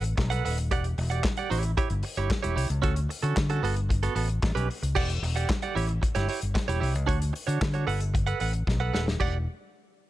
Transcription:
Already playing: A1
0.04 closed hi-hat
0.17 B1, muted clean electric guitar stroke, kick, snare, clap
0.30 A4 B4 F#5, closed hi-hat
0.45 D#1 A4 B4 F#5, open hi-hat
0.58 closed hi-hat
0.71 E1 G4 D5 F#5, kick, closed hi-hat
0.84 muted clean electric guitar stroke, closed hi-hat
0.98 E1, muted clean electric guitar stroke, open hi-hat
1.10 G4 D5 F#5, closed hi-hat
1.24 muted clean electric guitar stroke, kick, snare, clap
1.37 G4 D5 F#5, closed hi-hat
1.50 A1 E4 G4 C#5, open hi-hat
1.63 muted clean electric guitar stroke, closed hi-hat
1.77 E4 G4 C#5, kick, closed hi-hat
1.90 G1, muted clean electric guitar stroke, closed hi-hat
2.03 muted clean electric guitar stroke, open hi-hat
2.16 G1 E4 G4 C#5, closed hi-hat
2.30 muted clean electric guitar stroke, kick, snare, clap
2.43 E1 E4 G4 C#5, closed hi-hat
2.56 C2 E4 G4 C#5, open hi-hat
2.69 C#2, muted clean electric guitar stroke, closed hi-hat
2.82 D2 C#4 F#4 A4, kick, closed hi-hat
2.96 muted clean electric guitar stroke, closed hi-hat
3.09 muted clean electric guitar stroke, open hi-hat
3.23 D3 C#4 F#4 A4, closed hi-hat
3.37 D3, kick, snare, clap
3.49 C#4 F#4 A4, closed hi-hat
3.62 G1 B3 F#4 A4, open hi-hat
3.76 muted clean electric guitar stroke, closed hi-hat
3.89 muted clean electric guitar stroke, kick, closed hi-hat
4.03 B3 F#4 A4, closed hi-hat
4.15 A1 B3 F#4 A4, open hi-hat
4.29 muted clean electric guitar stroke, closed hi-hat
4.43 A1, muted clean electric guitar stroke, kick, snare, clap
4.55 B1 C#4 G4 B4, closed hi-hat
4.69 muted clean electric guitar stroke, open hi-hat
4.83 C#2, muted clean electric guitar stroke, closed hi-hat
4.95 E1 G4 D5 F#5, kick, crash
5.10 muted clean electric guitar stroke, closed hi-hat
5.22 E1, muted clean electric guitar stroke, open hi-hat
5.36 G4 D5 F#5, closed hi-hat
5.50 muted clean electric guitar stroke, kick, snare, clap
5.62 G4 D5 F#5, closed hi-hat
5.75 A1 E4 G4 C#5, open hi-hat
5.88 muted clean electric guitar stroke, closed hi-hat
6.02 muted clean electric guitar stroke, kick, closed hi-hat
6.15 G1 E4 G4 C#5, snare, closed hi-hat
6.29 E4 G4 C#5, open hi-hat
6.42 G1, closed hi-hat
6.54 muted clean electric guitar stroke, kick, snare, clap
6.68 E1 E4 G4 C#5, closed hi-hat
6.80 C2 E4 G4 C#5, open hi-hat
6.94 C#2, muted clean electric guitar stroke, closed hi-hat
7.06 D2 D4 F#4 C#5, kick, closed hi-hat
7.20 muted clean electric guitar stroke, closed hi-hat
7.33 muted clean electric guitar stroke, open hi-hat
7.47 D3 D4 F#4 C#5, closed hi-hat
7.61 D3, muted clean electric guitar stroke, kick, snare, clap
7.74 D4 F#4 C#5, closed hi-hat
7.87 G1 A4 B4 F#5, open hi-hat
8.00 muted clean electric guitar stroke, closed hi-hat
8.14 muted clean electric guitar stroke, kick, closed hi-hat
8.27 A4 B4 F#5, closed hi-hat
8.40 A1 A4 B4 F#5, open hi-hat
8.53 closed hi-hat
8.67 B1, muted clean electric guitar stroke, kick, snare
8.80 A4 B4 F#5
8.93 D#1 A4 B4 F#5, snare
9.07 muted clean electric guitar stroke, snare
9.20 E1 G4 D5 F#5, kick, crash

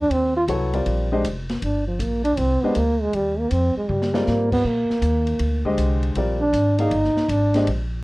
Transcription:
0.00 D4
0.10 D#2 C4, ride
0.37 F4
0.48 C2 F#3 B3 E4 A4 C#5, hi-hat pedal, ride
0.73 G3 C4 F4 A#4 D5, ride
0.86 A#1, ride
1.12 G#3 D4 G4 C5 D#5
1.24 F1, hi-hat pedal, ride
1.49 snare, ride
1.62 G1 D4, ride
1.87 F3
1.99 A#1 A#3, hi-hat pedal, ride
2.24 D4, ride
2.37 C2 C4, ride
2.61 G#3 B3 D4 G4 C5 D#5, muted upright bass stroke
2.75 D2 A#3, hi-hat pedal, ride
3.01 G#3
3.13 D#2 G3, ride
3.39 A#3
3.51 F2 C4, hi-hat pedal, ride
3.76 G#3, muted upright bass stroke
3.89 G2 G3, mid tom
4.02 snare
4.14 G3 G#3 C4 F4 A#4 D5, snare
4.27 G#2 A#3, snare, hi-hat pedal
4.52 B3, kick, crash
4.65 A#2 A#3
4.90 muted upright bass stroke, snare
5.02 D#2, hi-hat pedal, ride
5.27 ride
5.39 D2, ride
5.65 D3 G#3 G4 C5 D#5, kick
5.77 C2, hi-hat pedal, ride
6.03 ride
6.15 A#1 G3 C4 F4 A#4 D5, ride
6.41 D4
6.53 G#1, hi-hat pedal, ride
6.78 A#3 D#4 G#4 D5 F5, ride
6.91 G1, ride
7.04 snare
7.15 muted upright bass stroke, snare
7.28 G#1 D4, hi-hat pedal, ride
7.54 G#3 D4 G4 C5 D#5, snare, ride
7.67 A#1, ride

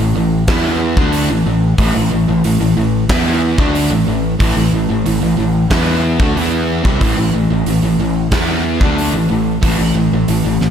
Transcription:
0.00 A1 A2 E3
0.16 A1 A2 E3
0.48 E2 E3 B3 E4, kick, snare, open hi-hat
0.97 D2 D3 A3 D4, kick
1.13 open hi-hat
1.31 A1 A2 E3
1.46 A1 A2 E3
1.78 A1 A2 E3, kick, open hi-hat
1.96 A1 A2 E3
2.12 A1 A2 E3
2.28 A1 A2 E3
2.44 A1 A2 E3, open hi-hat
2.61 A1 A2 E3
2.77 A1 A2 E3
3.09 E2 E3 B3 E4, kick, snare, open hi-hat
3.58 D2 D3 A3 D4, kick
3.75 open hi-hat
3.91 A1 A2 E3
4.08 A1 A2 E3
4.40 A1 A2 E3, kick, open hi-hat
4.56 A1 A2 E3
4.73 A1 A2 E3
4.90 A1 A2 E3
5.06 A1 A2 E3, open hi-hat
5.23 A1 A2 E3
5.38 A1 A2 E3
5.71 E2 E3 B3 E4, kick, snare, open hi-hat
6.20 D2 D3 A3, kick
6.36 E2 E3 B3 E4, open hi-hat
6.85 C2 C3 G3, kick
7.01 A1 A2 E3, kick, open hi-hat
7.18 A1 A2 E3
7.34 A1 A2 E3
7.50 A1 A2 E3
7.66 A1 A2 E3, open hi-hat
7.83 A1 A2 E3
7.99 A1 A2 E3
8.32 E2 E3 B3 E4, kick, snare, open hi-hat
8.81 D2 D3 A3 D4, kick
8.98 open hi-hat
9.13 A1 A2 E3
9.31 A1 A2 E3
9.63 A1 A2 E3, kick, open hi-hat
9.79 A1 A2 E3
9.95 A1 A2 E3
10.12 A1 A2 E3
10.28 A1 A2 E3, open hi-hat
10.45 A1 A2 E3
10.61 A1 A2 E3, snare

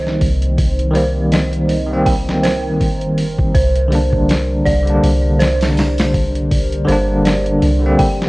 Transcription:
Already playing: C2 D#3 G3 A#3 C4 A#4 C5 D#5
0.07 snare
0.21 C2, kick, open hi-hat
0.42 closed hi-hat
0.58 kick, open hi-hat
0.79 closed hi-hat
0.91 D#3 G3 C5, open hi-hat
0.96 A#3
1.32 D#5, snare, open hi-hat
1.53 closed hi-hat
1.69 open hi-hat
1.86 D#3 G3
1.91 A#3 C4
2.06 G5, kick, open hi-hat
2.29 snare
2.43 C5, snare, open hi-hat
2.81 G1, kick, open hi-hat
3.01 closed hi-hat
3.18 open hi-hat
3.38 kick
3.54 C2 G3 D4 C5, kick, open hi-hat
3.76 closed hi-hat
3.88 D3 G3, open hi-hat
3.93 A#3 D4
4.13 kick
4.29 snare, open hi-hat
4.65 C2 D5, kick, open hi-hat
4.83 D3 G3
4.87 A#3 D4, closed hi-hat
5.03 C2, open hi-hat
5.39 C5, snare, open hi-hat
5.61 snare, open hi-hat
5.77 snare, open hi-hat
5.98 snare, open hi-hat
6.14 kick, open hi-hat
6.35 closed hi-hat
6.51 kick, open hi-hat
6.72 closed hi-hat
6.85 G1 D3 G3 C5, open hi-hat
6.89 A#3 D4
7.25 D5, snare, open hi-hat
7.46 closed hi-hat
7.62 C2, open hi-hat
7.79 D3 G3
7.84 A#3 C4
7.99 G5, kick, open hi-hat
8.22 snare

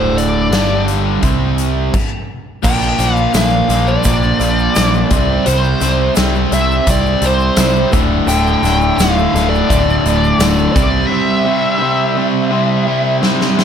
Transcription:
Already playing: D1 D2 A2 D3 C5
0.18 D5, closed hi-hat
0.49 G1 G2 D3 G3, snare, closed hi-hat, tambourine
0.88 closed hi-hat
1.22 C2 C3 G3 C4, kick, closed hi-hat
1.58 closed hi-hat
1.94 kick, crash
2.63 A#1 A#2 F3 A#3 G5, kick, crash, shaker
2.82 shaker
2.99 A#1 A#2 F3 A#3, snare, closed hi-hat, shaker
3.14 F5, shaker
3.33 A#1 A#2 F3 A#3 F5, snare, closed hi-hat, tambourine, shaker
3.53 shaker
3.69 A#1 A#2 F3 A#3, snare, closed hi-hat, shaker
3.87 D5, shaker
4.04 A#1 A#2 F3 A#3, kick, closed hi-hat, shaker
4.22 shaker
4.40 A#1 A#2 F3 A#3, closed hi-hat, shaker
4.58 shaker
4.75 A#1 A#2 F3 A#3, snare, closed hi-hat, tambourine, shaker
4.94 shaker
5.10 C2 C3 G3 C4, kick, closed hi-hat, shaker
5.45 C2 C3 G3 C4 C5, closed hi-hat, shaker
5.64 shaker
5.81 C2 C3 G3 C4, snare, closed hi-hat, shaker
6.16 C2 C3 G3 C4, snare, closed hi-hat, tambourine, shaker
6.35 shaker
6.51 C2 C3 G3 C4 E5, closed hi-hat, shaker
6.71 shaker
6.86 C2 C3 G3 C4, kick, closed hi-hat, shaker
6.90 D5
7.06 shaker
7.21 C2 C3 G3 C4 C5, closed hi-hat, shaker
7.40 shaker
7.57 C2 C3 G3 C4, snare, closed hi-hat, tambourine, shaker
7.75 shaker
7.92 D1 D2 A2 D3, kick, closed hi-hat, shaker
8.26 D1 D2 A2 D3 G5, closed hi-hat, shaker
8.47 shaker
8.62 D1 D2 A2 D3, snare, closed hi-hat, shaker
8.81 shaker
8.98 D1 D2 A2 D3 F5, snare, closed hi-hat, tambourine, shaker
9.18 shaker
9.33 D1 D2 A2 D3, snare, closed hi-hat, shaker
9.50 D5
9.54 shaker
9.69 D1 D2 A2 D3, kick, closed hi-hat, shaker
9.90 shaker
10.04 D1 D2 A2 D3, closed hi-hat, shaker
10.24 shaker
10.39 D1 D2 A2 D3, snare, closed hi-hat, tambourine, shaker
10.58 shaker
10.72 C2 C3 G3 C4 D5, kick, closed hi-hat, shaker
11.07 C3 G3 C4 E5
11.44 C3 G3 C4
11.78 C3 G3 C4
12.15 C3 G3 C4
12.50 C3 G3 C4
12.86 C3 G3 C4
13.22 C3 G3 C4, snare
13.41 snare
13.57 C3 G3 C4, snare

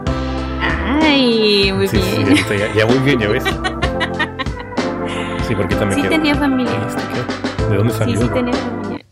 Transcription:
0.06 C2 C3 E3 C4 E4 G4 C5 E5, kick, crash
0.37 A4, closed hi-hat
0.69 D2 D4 G#4 B4, kick, closed hi-hat
1.00 E2 D3 E3 G#3 B3 D4 E4 G#4 B4, snare, closed hi-hat
1.32 closed hi-hat
1.63 kick, closed hi-hat
1.94 A1 A2 E3 A3 C4 E4 A4 C5, kick, closed hi-hat
2.25 closed hi-hat
2.57 B1, closed hi-hat
2.88 C2 C3 E3 A#3 C4 D4 E4 G4 A#4, snare, closed hi-hat
3.21 closed hi-hat
3.51 kick, closed hi-hat
3.82 F1 F3 A3 C4 F4 G4 A4 C5, kick, closed hi-hat
4.14 A4, closed hi-hat
4.46 G1 B4, kick, closed hi-hat
4.76 G1 G2 F3 A3 B3 C4 D4 F4 G4 A4 C5, snare, closed hi-hat
4.82 C4
5.09 closed hi-hat
5.39 kick, closed hi-hat
5.70 G1 G2 E3 G3 C4 E4 G4 C5 E5 G5, kick, closed hi-hat
6.02 closed hi-hat
6.34 A1, kick, closed hi-hat
6.64 G1 G2 B2 D3 G3 B3 D4 G4 B4, snare
6.97 snare
7.13 snare
7.29 snare
7.44 snare
7.58 A1 A2 E3 A3 C4 E4 G4 A4 C5, kick, closed hi-hat
7.89 A4, closed hi-hat
8.21 C2 D4 F4 B4, kick, closed hi-hat
8.52 G1 G2 F3 A3 B3 D4 F4 G4 B4, snare, closed hi-hat
8.83 closed hi-hat

